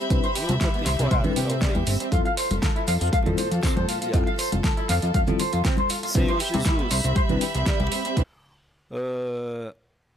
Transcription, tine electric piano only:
0, 0, Header, 1, 2, 480
1, 0, Start_track
1, 0, Key_signature, 0, "major"
1, 0, Tempo, 504202
1, 99, Time_signature, 4, 2, 24, 8
1, 7846, End_track
2, 0, Start_track
2, 0, Title_t, "Tine electric piano"
2, 0, Program_c, 0, 4
2, 95, Note_on_c, 0, 55, 73
2, 97, Note_on_c, 0, 60, 66
2, 100, Note_on_c, 0, 62, 66
2, 102, Note_on_c, 0, 64, 66
2, 104, Note_on_c, 0, 71, 80
2, 234, Note_off_c, 0, 55, 0
2, 235, Note_off_c, 0, 60, 0
2, 236, Note_off_c, 0, 62, 0
2, 238, Note_off_c, 0, 64, 0
2, 239, Note_off_c, 0, 71, 0
2, 1180, Note_on_c, 0, 55, 85
2, 1183, Note_on_c, 0, 60, 76
2, 1186, Note_on_c, 0, 62, 80
2, 1189, Note_on_c, 0, 64, 77
2, 1191, Note_on_c, 0, 71, 96
2, 1308, Note_off_c, 0, 55, 0
2, 1310, Note_off_c, 0, 60, 0
2, 1311, Note_off_c, 0, 62, 0
2, 1313, Note_off_c, 0, 64, 0
2, 1314, Note_off_c, 0, 71, 0
2, 2013, Note_on_c, 0, 55, 74
2, 2016, Note_on_c, 0, 60, 67
2, 2018, Note_on_c, 0, 64, 65
2, 2022, Note_on_c, 0, 65, 67
2, 2023, Note_on_c, 0, 69, 83
2, 2153, Note_off_c, 0, 55, 0
2, 2155, Note_off_c, 0, 60, 0
2, 2156, Note_off_c, 0, 64, 0
2, 2158, Note_off_c, 0, 65, 0
2, 2158, Note_off_c, 0, 69, 0
2, 3098, Note_on_c, 0, 55, 84
2, 3100, Note_on_c, 0, 60, 78
2, 3103, Note_on_c, 0, 64, 81
2, 3106, Note_on_c, 0, 65, 77
2, 3108, Note_on_c, 0, 69, 96
2, 3227, Note_off_c, 0, 55, 0
2, 3228, Note_off_c, 0, 60, 0
2, 3229, Note_off_c, 0, 64, 0
2, 3231, Note_off_c, 0, 65, 0
2, 3232, Note_off_c, 0, 69, 0
2, 3932, Note_on_c, 0, 55, 72
2, 3934, Note_on_c, 0, 60, 69
2, 3936, Note_on_c, 0, 64, 67
2, 3938, Note_on_c, 0, 65, 67
2, 3941, Note_on_c, 0, 69, 77
2, 4073, Note_off_c, 0, 55, 0
2, 4074, Note_off_c, 0, 60, 0
2, 4075, Note_off_c, 0, 64, 0
2, 4076, Note_off_c, 0, 65, 0
2, 4077, Note_off_c, 0, 69, 0
2, 5017, Note_on_c, 0, 55, 83
2, 5021, Note_on_c, 0, 60, 78
2, 5023, Note_on_c, 0, 64, 78
2, 5026, Note_on_c, 0, 65, 76
2, 5028, Note_on_c, 0, 69, 94
2, 5147, Note_off_c, 0, 55, 0
2, 5149, Note_off_c, 0, 60, 0
2, 5149, Note_off_c, 0, 64, 0
2, 5151, Note_off_c, 0, 65, 0
2, 5152, Note_off_c, 0, 69, 0
2, 5853, Note_on_c, 0, 55, 74
2, 5855, Note_on_c, 0, 60, 65
2, 5858, Note_on_c, 0, 62, 66
2, 5860, Note_on_c, 0, 64, 66
2, 5863, Note_on_c, 0, 71, 79
2, 5993, Note_off_c, 0, 55, 0
2, 5994, Note_off_c, 0, 60, 0
2, 5995, Note_off_c, 0, 62, 0
2, 5997, Note_off_c, 0, 64, 0
2, 5998, Note_off_c, 0, 71, 0
2, 6940, Note_on_c, 0, 55, 85
2, 6944, Note_on_c, 0, 60, 79
2, 6946, Note_on_c, 0, 62, 78
2, 6948, Note_on_c, 0, 64, 78
2, 6950, Note_on_c, 0, 71, 93
2, 7068, Note_off_c, 0, 55, 0
2, 7070, Note_off_c, 0, 60, 0
2, 7071, Note_off_c, 0, 62, 0
2, 7072, Note_off_c, 0, 64, 0
2, 7073, Note_off_c, 0, 71, 0
2, 7774, Note_on_c, 0, 55, 73
2, 7777, Note_on_c, 0, 60, 66
2, 7779, Note_on_c, 0, 62, 67
2, 7781, Note_on_c, 0, 64, 67
2, 7785, Note_on_c, 0, 71, 78
2, 7846, Note_off_c, 0, 55, 0
2, 7846, Note_off_c, 0, 60, 0
2, 7846, Note_off_c, 0, 62, 0
2, 7846, Note_off_c, 0, 64, 0
2, 7846, Note_off_c, 0, 71, 0
2, 7846, End_track
0, 0, End_of_file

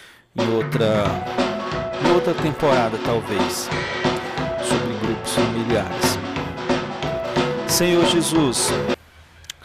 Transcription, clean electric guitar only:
0, 0, Header, 1, 2, 480
1, 0, Start_track
1, 0, Tempo, 331858
1, 1520, Time_signature, 4, 2, 24, 8
1, 12935, End_track
2, 0, Start_track
2, 0, Title_t, "Clean electric guitar"
2, 0, Program_c, 0, 27
2, 1520, Note_on_c, 0, 78, 82
2, 1988, Note_off_c, 0, 78, 0
2, 2016, Note_on_c, 0, 76, 84
2, 2295, Note_off_c, 0, 76, 0
2, 2312, Note_on_c, 0, 73, 83
2, 2486, Note_off_c, 0, 73, 0
2, 2496, Note_on_c, 0, 76, 80
2, 2791, Note_off_c, 0, 76, 0
2, 2791, Note_on_c, 0, 73, 88
2, 2966, Note_off_c, 0, 73, 0
2, 2977, Note_on_c, 0, 71, 96
2, 3288, Note_off_c, 0, 71, 0
2, 3288, Note_on_c, 0, 69, 91
2, 3740, Note_off_c, 0, 69, 0
2, 6160, Note_on_c, 0, 79, 85
2, 6332, Note_off_c, 0, 79, 0
2, 6367, Note_on_c, 0, 76, 91
2, 6633, Note_off_c, 0, 76, 0
2, 6642, Note_on_c, 0, 74, 86
2, 6840, Note_off_c, 0, 74, 0
2, 6840, Note_on_c, 0, 71, 78
2, 7109, Note_off_c, 0, 71, 0
2, 7133, Note_on_c, 0, 69, 89
2, 8048, Note_off_c, 0, 69, 0
2, 9981, Note_on_c, 0, 79, 89
2, 10153, Note_off_c, 0, 79, 0
2, 10159, Note_on_c, 0, 76, 90
2, 10445, Note_off_c, 0, 76, 0
2, 10466, Note_on_c, 0, 74, 82
2, 10640, Note_off_c, 0, 74, 0
2, 10646, Note_on_c, 0, 71, 95
2, 10928, Note_off_c, 0, 71, 0
2, 10933, Note_on_c, 0, 64, 92
2, 11863, Note_off_c, 0, 64, 0
2, 12379, Note_on_c, 0, 68, 89
2, 12390, Note_on_c, 0, 71, 97
2, 12552, Note_off_c, 0, 68, 0
2, 12561, Note_off_c, 0, 71, 0
2, 12570, Note_on_c, 0, 68, 69
2, 12578, Note_on_c, 0, 71, 86
2, 12836, Note_off_c, 0, 68, 0
2, 12847, Note_off_c, 0, 71, 0
2, 12857, Note_on_c, 0, 68, 68
2, 12865, Note_on_c, 0, 71, 85
2, 12935, Note_off_c, 0, 68, 0
2, 12935, Note_off_c, 0, 71, 0
2, 12935, End_track
0, 0, End_of_file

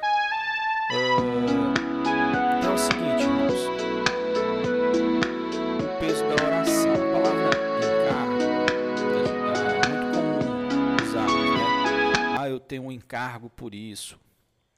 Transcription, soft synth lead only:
0, 0, Header, 1, 2, 480
1, 0, Start_track
1, 0, Key_signature, 4, "minor"
1, 0, Tempo, 576923
1, 981, Time_signature, 4, 2, 24, 8
1, 10289, End_track
2, 0, Start_track
2, 0, Title_t, "Soft synth lead"
2, 0, Program_c, 0, 80
2, 20, Note_on_c, 0, 80, 96
2, 261, Note_on_c, 0, 81, 100
2, 274, Note_off_c, 0, 80, 0
2, 741, Note_off_c, 0, 81, 0
2, 749, Note_on_c, 0, 83, 106
2, 968, Note_off_c, 0, 83, 0
2, 1710, Note_on_c, 0, 80, 113
2, 1946, Note_on_c, 0, 78, 120
2, 1959, Note_off_c, 0, 80, 0
2, 2189, Note_on_c, 0, 76, 105
2, 2201, Note_off_c, 0, 78, 0
2, 2660, Note_on_c, 0, 73, 94
2, 2673, Note_off_c, 0, 76, 0
2, 2904, Note_on_c, 0, 71, 108
2, 2917, Note_off_c, 0, 73, 0
2, 3863, Note_off_c, 0, 71, 0
2, 3866, Note_on_c, 0, 71, 92
2, 4550, Note_off_c, 0, 71, 0
2, 5301, Note_on_c, 0, 76, 102
2, 5549, Note_on_c, 0, 75, 90
2, 5561, Note_off_c, 0, 76, 0
2, 5788, Note_on_c, 0, 73, 107
2, 5800, Note_off_c, 0, 75, 0
2, 6747, Note_on_c, 0, 71, 106
2, 6760, Note_off_c, 0, 73, 0
2, 7703, Note_on_c, 0, 75, 116
2, 7716, Note_off_c, 0, 71, 0
2, 7942, Note_on_c, 0, 78, 112
2, 7955, Note_off_c, 0, 75, 0
2, 8421, Note_off_c, 0, 78, 0
2, 9378, Note_on_c, 0, 85, 104
2, 9603, Note_off_c, 0, 85, 0
2, 9613, Note_on_c, 0, 83, 117
2, 9854, Note_on_c, 0, 80, 111
2, 9866, Note_off_c, 0, 83, 0
2, 10289, Note_off_c, 0, 80, 0
2, 10289, End_track
0, 0, End_of_file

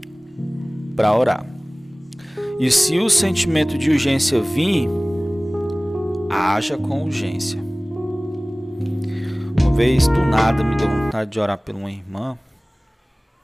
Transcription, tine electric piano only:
0, 0, Header, 1, 2, 480
1, 0, Start_track
1, 0, Key_signature, -5, "major"
1, 0, Tempo, 800000
1, 1908, Time_signature, 4, 2, 24, 8
1, 6667, End_track
2, 0, Start_track
2, 0, Title_t, "Tine electric piano"
2, 0, Program_c, 0, 4
2, 0, Control_c, 0, 64, 127
2, 0, Note_on_c, 0, 49, 47
2, 0, Note_on_c, 0, 53, 44
2, 0, Note_on_c, 0, 58, 54
2, 205, Note_off_c, 0, 49, 0
2, 208, Note_off_c, 0, 53, 0
2, 210, Note_off_c, 0, 58, 0
2, 228, Note_on_c, 0, 49, 49
2, 231, Note_on_c, 0, 53, 46
2, 233, Note_on_c, 0, 58, 54
2, 566, Note_off_c, 0, 49, 0
2, 568, Note_off_c, 0, 53, 0
2, 569, Note_off_c, 0, 58, 0
2, 1424, Note_on_c, 0, 68, 91
2, 1659, Note_on_c, 0, 66, 86
2, 1673, Note_off_c, 0, 68, 0
2, 1898, Note_on_c, 0, 65, 92
2, 1910, Note_on_c, 0, 42, 53
2, 1911, Note_off_c, 0, 66, 0
2, 1913, Note_on_c, 0, 53, 47
2, 1916, Note_on_c, 0, 58, 61
2, 1917, Control_c, 0, 64, 0
2, 2018, Control_c, 0, 64, 127
2, 2136, Note_on_c, 0, 63, 80
2, 2150, Note_off_c, 0, 65, 0
2, 2247, Note_off_c, 0, 42, 0
2, 2249, Note_off_c, 0, 53, 0
2, 2250, Note_off_c, 0, 58, 0
2, 2610, Note_on_c, 0, 65, 84
2, 2637, Note_off_c, 0, 63, 0
2, 2845, Note_on_c, 0, 68, 94
2, 2863, Note_on_c, 0, 42, 50
2, 2864, Note_on_c, 0, 53, 46
2, 2866, Note_off_c, 0, 65, 0
2, 2868, Note_on_c, 0, 58, 53
2, 3081, Note_off_c, 0, 42, 0
2, 3082, Note_off_c, 0, 53, 0
2, 3084, Note_off_c, 0, 58, 0
2, 3317, Note_off_c, 0, 68, 0
2, 3324, Note_on_c, 0, 68, 91
2, 3567, Note_on_c, 0, 66, 88
2, 3584, Note_off_c, 0, 68, 0
2, 3814, Note_on_c, 0, 63, 83
2, 3825, Note_off_c, 0, 66, 0
2, 3835, Control_c, 0, 64, 0
2, 3959, Control_c, 0, 64, 127
2, 4069, Note_on_c, 0, 44, 49
2, 4073, Note_on_c, 0, 54, 44
2, 4074, Note_on_c, 0, 60, 56
2, 4291, Note_on_c, 0, 65, 73
2, 4316, Note_off_c, 0, 63, 0
2, 4407, Note_off_c, 0, 44, 0
2, 4409, Note_off_c, 0, 54, 0
2, 4410, Note_off_c, 0, 60, 0
2, 4739, Note_off_c, 0, 65, 0
2, 4746, Note_on_c, 0, 65, 50
2, 4777, Note_on_c, 0, 66, 78
2, 4784, Note_off_c, 0, 65, 0
2, 5274, Note_on_c, 0, 44, 45
2, 5278, Note_on_c, 0, 54, 41
2, 5279, Note_on_c, 0, 60, 53
2, 5479, Note_off_c, 0, 66, 0
2, 5488, Note_off_c, 0, 44, 0
2, 5489, Note_off_c, 0, 54, 0
2, 5490, Note_off_c, 0, 60, 0
2, 5730, Note_on_c, 0, 49, 87
2, 5744, Note_on_c, 0, 58, 84
2, 5756, Control_c, 0, 64, 0
2, 5756, Note_on_c, 0, 63, 83
2, 5767, Note_on_c, 0, 65, 99
2, 5874, Control_c, 0, 64, 127
2, 5947, Note_off_c, 0, 49, 0
2, 5954, Note_off_c, 0, 58, 0
2, 5960, Note_off_c, 0, 63, 0
2, 5965, Note_off_c, 0, 65, 0
2, 5973, Note_on_c, 0, 49, 86
2, 5984, Note_on_c, 0, 58, 66
2, 5997, Note_on_c, 0, 63, 75
2, 6008, Note_on_c, 0, 65, 86
2, 6397, Note_off_c, 0, 49, 0
2, 6402, Note_off_c, 0, 58, 0
2, 6408, Note_off_c, 0, 63, 0
2, 6414, Note_off_c, 0, 65, 0
2, 6454, Note_on_c, 0, 49, 68
2, 6462, Note_on_c, 0, 58, 63
2, 6475, Note_on_c, 0, 63, 67
2, 6486, Note_on_c, 0, 65, 81
2, 6667, Note_off_c, 0, 49, 0
2, 6667, Note_off_c, 0, 58, 0
2, 6667, Note_off_c, 0, 63, 0
2, 6667, Note_off_c, 0, 65, 0
2, 6667, End_track
0, 0, End_of_file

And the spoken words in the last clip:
para orar. E se o sentimento de urgência vir, haja com urgência. Uma vez, do nada, me deu vontade de orar por uma irmã